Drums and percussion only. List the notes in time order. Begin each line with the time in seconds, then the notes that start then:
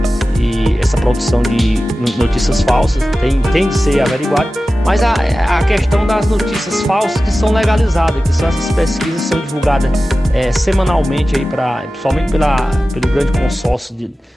0.05 open hi-hat, high conga, shaker
0.21 finger snap, cross-stick, high conga, shaker
0.35 kick, low conga, shaker
0.53 shaker
0.66 kick, shaker
0.83 finger snap, cross-stick, shaker
0.97 kick, low conga, shaker
1.15 shaker
1.28 kick, shaker
1.45 finger snap, cross-stick, high conga, shaker
1.59 kick, snare, low conga, shaker
1.76 shaker
1.89 high conga, low conga, shaker
2.06 snare, shaker
2.21 kick, shaker
2.38 high conga, shaker
2.52 high conga, shaker
2.68 finger snap, cross-stick, high conga, shaker
2.83 kick, low conga, shaker
3.00 shaker
3.13 finger snap, kick, cross-stick, shaker
3.30 shaker
3.44 kick, low conga, shaker
3.62 shaker
3.75 kick, open hi-hat, shaker
3.92 high conga, shaker
4.06 finger snap, cross-stick, clap, low conga, shaker
4.23 shaker
4.36 finger snap, cross-stick, high conga, low conga, shaker
4.54 shaker
4.68 shaker
4.85 high conga, shaker
4.99 high conga, shaker
5.16 finger snap, cross-stick, high conga, shaker
5.30 kick, low conga, shaker
5.47 shaker
5.61 kick, shaker
5.77 finger snap, cross-stick, shaker
5.92 kick, low conga, shaker
6.09 shaker
6.22 kick, open hi-hat, shaker
6.39 finger snap, cross-stick, high conga, shaker
6.54 clap, low conga, shaker
6.71 shaker
6.84 high conga, low conga, shaker
7.01 shaker
7.16 kick, shaker
7.33 high conga, shaker
7.47 high conga, shaker
7.63 finger snap, cross-stick, high conga, shaker
7.78 kick, low conga, shaker
7.95 shaker
8.08 finger snap, kick, cross-stick, shaker
8.25 shaker
8.39 kick, low conga, shaker
8.57 shaker
8.70 kick, open hi-hat, shaker
8.87 high conga, shaker
9.01 finger snap, cross-stick, clap, low conga, shaker
9.18 shaker
9.31 finger snap, cross-stick, high conga, low conga, shaker
9.49 shaker
9.63 shaker
9.80 high conga, shaker
9.94 open hi-hat, high conga, shaker
10.11 finger snap, cross-stick, high conga, shaker
10.25 kick, low conga, shaker
10.42 shaker
10.56 finger snap, kick, cross-stick, shaker
10.72 finger snap, cross-stick, shaker
10.87 kick, low conga, shaker
11.04 shaker
11.17 kick, shaker
11.34 finger snap, cross-stick, high conga, shaker
12.11 kick, shaker
12.27 high conga, shaker
12.42 high conga, shaker
12.58 finger snap, cross-stick, shaker
12.72 kick, low conga, shaker
12.90 shaker
13.03 finger snap, kick, cross-stick, shaker
13.20 shaker
13.34 kick, low conga, shaker
13.52 shaker
13.65 kick, shaker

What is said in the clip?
e, essa produção de notícias falsas tem, tem de ser averiguado, mas a, a questão das notícias falsas que são legalizadas, que são essas pesquisas que são divulgadas é, semanalmente aí para, principalmente pela, pelo grande consórcio de,